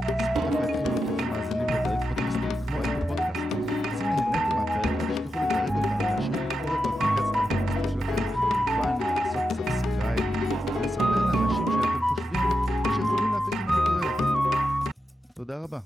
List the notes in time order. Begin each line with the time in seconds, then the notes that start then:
Already playing: B1
0.02 E5, high conga, high timbale
0.08 high bongo
0.19 high conga, high timbale, claves
0.34 D#2, high conga, high timbale
0.42 D#3 A3 C#4, low bongo
0.51 D#5, low bongo, high conga, high timbale
0.63 low bongo
0.68 D#3 A3 C#4, high conga, claves
0.74 low bongo
0.83 E2 D#3 A3 C#4, low bongo, low timbale
0.97 low bongo
1.02 high conga, low timbale
1.08 D#3 A3 C#4, low bongo
1.18 high bongo, high conga, high timbale, claves
1.26 F#3 G#3 D#4
1.35 high bongo, high conga, high timbale
1.51 D#5, high bongo, high conga
1.59 F#3 G#3 D#4
1.68 B1, high bongo, high conga, low conga, high timbale, claves
1.84 F#3 G#3 D#4 F#5, high bongo, high conga, low conga
2.02 high conga, high timbale
2.16 B1 F#3 G#3 C#4, high bongo, low bongo, high conga, high timbale, claves
2.34 high bongo, high conga, high timbale
2.42 F#3 G#3 D#4
2.50 high bongo, high conga
2.67 high bongo, high conga, high timbale
2.76 D3 A3 C#4
2.84 D5, high bongo, high conga, high timbale, claves
3.01 E2, high bongo, high conga
3.10 D3 A3 E4
3.18 F#5, high bongo, high conga, high timbale
3.35 F#3 G#3 D4, high conga, high timbale, claves
3.51 A1, high bongo, low bongo, low timbale
3.68 F#3 G#3 D4, high bongo, high conga, high timbale
3.84 high bongo, high conga, high timbale, claves
3.93 G#3 B3 C#4
4.01 G#5, high bongo, high conga, high timbale
4.17 high bongo, high conga
4.26 G#3 B3 D#4
4.34 E2 A5, high bongo, high conga, low conga, high timbale, claves
4.51 G#3 B3 D#4, high bongo, high conga
4.67 G#5, high conga, high timbale
4.84 D#2 G#3 B3 C#4, high bongo, low bongo, high conga, high timbale, low timbale, claves
5.00 high bongo, high conga, high timbale
5.09 G#3 B3 C#4
5.17 high bongo, high conga
5.34 F#5, high bongo, high conga, high timbale
5.42 F#3 A3 C#4
5.50 high bongo, high conga, high timbale, claves
5.67 G#1 G#5, high bongo, high conga
5.74 F#3 A3 C#4
5.84 high bongo, high timbale
5.99 F#3 C4 E4 F#5, low bongo, high timbale, claves
6.17 C#2, low bongo, high conga, low timbale
6.33 F#3 C4 E4, low bongo, high conga, high timbale
6.50 high bongo, high conga, high timbale, claves
6.59 B3 D#4 E4
6.67 B5, high bongo, high conga, high timbale
6.84 high bongo, high conga
6.91 B3 D#4 E4
7.00 G#1 C#6, high bongo, high conga, low conga, high timbale, claves
7.16 B3 D#4 E4, high bongo, high conga
7.34 B5, high conga, high timbale
7.49 F#1 B3 D#4 E4, high bongo, low bongo, high conga, high timbale, low timbale, claves
7.68 high bongo, high conga, high timbale
7.75 B3 D#4 E4
7.84 high bongo, high conga
8.01 high bongo, high conga, high timbale
8.08 A3 E4 G#4
8.17 high bongo, high conga, high timbale, claves
8.34 B1 B5, high bongo, high conga
8.42 A3 E4 G#4
8.51 high bongo, high conga, high timbale
8.66 C#4 D#4 A4 A5, high conga, high timbale, claves
8.84 E2 F#5, high bongo, low bongo, high conga
8.99 C#4 D#4 F#4 G#5, high bongo, high conga, high timbale
9.16 high bongo, high conga, high timbale, claves
9.24 G#3 D#4 F#4
9.34 F#5, high bongo, high conga, high timbale
9.50 high bongo, high conga
9.58 G#3 D#4 F#4
9.67 B1, high bongo, high conga, low conga, high timbale, claves
9.83 G#3 D#4 G#4, high bongo, high conga
10.01 high conga, high timbale
10.16 F#1 G#3 D#4 F#4, high bongo, low bongo, high conga, high timbale, claves
10.34 high bongo, high conga, high timbale
10.40 G#3 D#4 F#4
10.50 high bongo, high conga, high timbale
10.67 high bongo, high timbale
10.75 A3 E4 G#4
10.83 low bongo, high conga, claves
10.99 B1 D#6, low bongo, high conga, low timbale
11.07 A3 E4 G#4
11.17 low bongo, high conga, low timbale
11.33 C#4 D#4 A4 C#6, low bongo, high conga, low timbale, claves
11.50 E2 B5, high conga, low timbale
11.67 C#4 D#4 G#4 C#6, low bongo, low timbale
11.83 high bongo, high conga, high timbale, claves
12.01 B5, high conga
12.18 high bongo, high conga, high timbale
12.34 B1 B5, low conga, high timbale, claves
12.42 C#4 F#4 G#4
12.51 high bongo, high conga
12.67 C#4 F#4 G#4 G#5, high conga, high timbale
12.84 G#1 C#4 F#4 G#4 C#6, high bongo, low bongo, high conga, high timbale, claves
13.01 C6, high conga
13.08 C#4 F#4 G#4
13.18 high bongo, high timbale
13.35 high bongo, high conga
13.52 high bongo, high conga, high timbale, claves
13.68 D#2 D#6, high bongo, high timbale
13.76 D#4 F#4 C5
13.86 high bongo, high conga
14.01 D#2 D#4 F#4 C5 C6, high conga, high timbale, claves
14.18 C#2 D#4 F#4 C5 D#6, high bongo, low bongo, high conga
14.35 C#6, high bongo, high conga
14.44 D#4 F#4 C5
14.52 high bongo, high conga, high timbale, claves
14.70 high conga
14.86 high bongo, high conga, high timbale